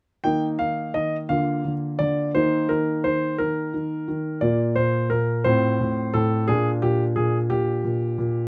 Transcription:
grand piano
0.24 D#3 A#3 D#4 G5
0.59 D#3 F5
0.94 D#3 D#5
1.29 D3 A#3 F4 F5
1.65 D3
1.99 D3 D5
2.35 D#3 A#3 D#4 C5
2.69 D#3 A#4
3.04 D#3 C5
3.38 D#3 A#4
3.74 D#3
4.08 D#3
4.41 A#2 A#3 F4 D5
4.76 A#2 C5
5.10 A#2 A#4
5.44 A2 C4 F4 C5
5.81 A2
6.14 A2 A4
6.48 A#2 D4 F4 G#4
6.82 A#2 G4
7.16 A#2 G#4
7.50 A#2 G4
7.85 A#2
8.18 A#2

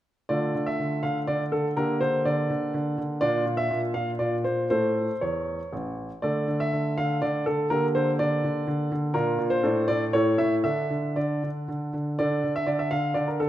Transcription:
grand piano
0.29 D3 A3 F4 D5
0.55 D3
0.66 E5
0.79 D3
1.03 D3 F5
1.27 D3 D5
1.52 D3 A4
1.77 D3 A#3 G4 A#4
2.01 D3 C5
2.25 D3 D5
2.50 D3
2.74 D3
2.98 D3
3.21 A#2 D4 F4 D5
3.46 A#2
3.57 E5
3.71 A#2
3.94 A#2 F5
4.19 A#2 D5
4.44 A#2 C5
4.70 A2 A3 A4 C5
5.21 E2 C#5
5.73 A1
6.22 D3 A3 A4 D5
6.48 D3
6.60 E5
6.73 D3
6.98 D3 F5
7.22 D3 D5
7.46 D3 A4
7.70 D3 A#3 G4 A#4
7.95 D3 C5
8.19 D3 D5
8.44 D3
8.67 D3
8.92 D3
9.14 A#2 D4 F4 A#4
9.39 A#2
9.50 C5
9.63 A2 D4 A4
9.88 A2 D5
10.13 A2 E4 A4 C#5
10.38 A2 E5
10.64 D3 D4 A4 E5
10.90 D3
11.16 D3 D5
11.43 D3
11.68 D3
11.93 D3
12.19 D3 D4 A4 D5
12.44 D3
12.56 E5
12.67 D3 D5
12.79 E5
12.91 D3 F5
13.14 D3 D5
13.28 A#4
13.40 D3 A4

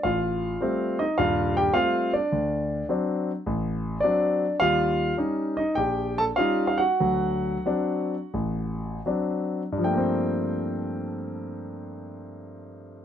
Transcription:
grand piano
0.03 A1 F4 F5
0.61 G3 A3 C4
0.99 D#4 D#5
1.18 D#1 G2 F4 F5
1.57 G4 G5
1.74 G3 A3 C4 F4 F5
2.13 D4 D5
2.32 D2
2.89 F#3 C4 D4
3.46 A1
4.00 F#3 C4 D4 D5
4.60 D#2 G3 F4 F5
5.17 G3 C#4 D#4
5.57 D#4 D#5
5.75 A#1 G4 G5
6.18 A4 A5
6.36 G3 C#4 D#4 F4 F5
6.67 F5
6.78 F#4 F#5
7.00 D2 F#3
7.66 F#3 C4 D4
8.34 A1
9.06 F#3 C4 D4
9.72 G2
9.78 F3
9.84 A3 G5
9.91 A#3
9.97 C4

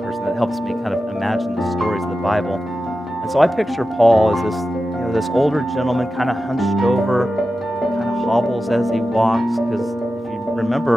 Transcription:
felt piano
Already playing: A#2 A#4 D5 A5 A#5
0.02 A5
0.27 A#3 D5
0.49 A5
0.70 A#4
0.93 D5
1.15 A#3 E5
1.35 D5
1.57 F2 A5
1.81 C6
2.02 F5
2.22 C5
2.45 F5
2.66 A5
2.86 C4 F5
3.07 A5
3.27 C5
3.48 F5
3.68 C4 G5
3.90 F5
4.11 F2 A5
4.33 C4 C6
4.53 F5
4.74 C5
4.94 F5
5.15 A5
5.34 C4 F5
5.55 A5
5.75 C5
5.95 F5
6.16 C4 G5
6.36 F5
6.58 G2 A5
6.78 A#5
6.98 D5
7.20 A#4
7.38 D5
7.61 A5
7.82 A#3 D5
8.01 A5
8.23 A#4
8.43 D5
8.67 A#3 E5
8.89 D5
9.12 A#2 A5
9.34 A#5
9.58 D5
9.79 A#4
10.01 D5
10.25 A5
10.47 A#3 D5
10.71 A5

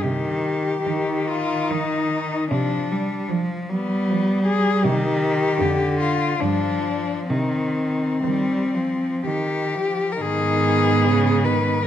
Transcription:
cello
0.02 C3 D#3 G4
0.87 D#3
1.28 F4
1.71 D#3 D#4
2.51 C3 F3 D4
2.92 G3
3.29 F3
3.70 G3 B3
4.10 F3
4.46 G#4
4.83 C3 D#3 G4
5.58 F2 D3
6.00 F4
6.39 G2 F3 D4
7.30 C3 D#3 C4
8.24 D#3 G3
8.74 F3
9.24 D#3 G4
9.75 F3
10.12 A#4
10.20 G#2 D#3 B3 G#4
11.06 C#3
11.44 D#3 B4
11.83 A#4

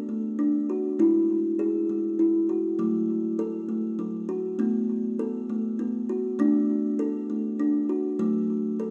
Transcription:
kalimba
Already playing: D4
0.09 A3
0.39 D4
0.70 F#4
0.99 G#3 E4
1.59 G#4
1.89 G#3
2.19 E4
2.49 F#4
2.79 F#3 A3
3.39 A4
3.69 A3
3.99 F#3
4.29 F#4
4.59 A3 B3
5.19 A4
5.49 A3
5.79 B3
6.09 F#4
6.39 A3 D4
6.99 A4
7.30 A3
7.59 D4
7.89 F#4
8.19 F#3 A3
8.80 A4

